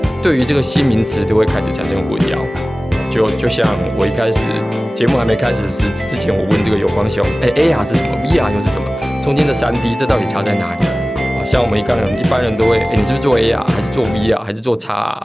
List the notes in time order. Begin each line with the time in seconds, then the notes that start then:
Already playing: A3 A4 C5
0.03 F1 F3 G3 C4 G4 A4, kick, closed hi-hat
0.39 F1 G3 C4 G4 A4, closed hi-hat
0.75 F1 G3 C4 G4 A4, snare, closed hi-hat
1.11 F1 C4 G4 A4, closed hi-hat
1.47 C2 F3 G3 C4 G4 A4, kick, closed hi-hat
1.82 D2 G3 G4 A4, closed hi-hat
1.87 C4
2.19 C2 G3 C4 G4 A4, snare, closed hi-hat
2.55 F1 C4 G4 A4, closed hi-hat
2.92 C2 C3 E3 G3 C4 E4 A4 C5, kick, closed hi-hat
3.27 C2 G3 A3 C4 E4 A4, closed hi-hat
3.47 E5
3.64 C2 G3 C4 E4 A4, snare, closed hi-hat
4.00 G3 C4 E4 A4 E5, closed hi-hat
4.35 A2 C3 E3 G3 C4 E4 A4 C5, kick, closed hi-hat
4.71 G3 A3 C4 E4 A4, closed hi-hat
5.07 C2 G3 C4 E4 A4 E5, snare, closed hi-hat
5.28 D5
5.43 C2 C4 E4 A4 C5, closed hi-hat
5.47 G3
5.79 F1 F3 G3 C4 G4 A4 C5, kick, closed hi-hat
6.00 E5
6.16 F1 G3 C4 G4 A4 D5, closed hi-hat
6.51 F1 G3 C4 G4 A4 C5, snare, closed hi-hat
6.87 F1 C4 G4 A4, closed hi-hat
6.98 B4
7.23 C2 F3 G3 C4 G4 A4 C5, kick, closed hi-hat
7.42 D5
7.58 D2 G3 A4 E5, closed hi-hat
7.63 C4 G4
7.94 C2 G3 C4 G4 F5, snare, closed hi-hat
7.98 A4
8.30 F1 C4 G4 A4 A5, kick, closed hi-hat
8.66 C2 C3 E3 G3 C4 E4 A4 E5, kick, closed hi-hat
9.02 C2 G3 A3 C4 E4 A4 G5, closed hi-hat
9.37 C2 G3 C4 E4 A4 G5, snare, closed hi-hat
9.74 G3 C4 E4 A4 A5, closed hi-hat
10.09 A2 C3 E3 G3 C4 E4 A4 G5, kick, closed hi-hat
10.45 G3 A3 C4 A4 F5, closed hi-hat
10.80 C2 G3 C4 E4 A4 E5, snare, closed hi-hat
11.16 C2 G3 C4 A4 F5, closed hi-hat
11.53 F1 F3 G3 C4 G4 A4, kick, closed hi-hat
11.88 F1 G3 C4 G4 A4, closed hi-hat
12.07 E5
12.24 F1 G3 C4 F4 G4 A4, snare, closed hi-hat
12.60 F1 G4 A4 F5, closed hi-hat
12.64 C4
12.96 C2 F3 G3 C4 G4 A4, kick, closed hi-hat
13.32 D2 G3 G4 A4, closed hi-hat
13.36 C4
13.68 C2 G3 C4 F4 G4 A4, snare, closed hi-hat
14.04 F1 G4 A4, closed hi-hat
14.08 C4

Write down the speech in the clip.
对于这个新名词都会开始产生混淆，哦，就就像我一开始节目还没开始时之前，我问这个有光兄，哎，AR 是什么？VR 又是什么？中间的三 D 这到底差在哪里？哦，像我们一般人一般人都会，哎，你是不是做 AR 还是做 VR 还是做 XR？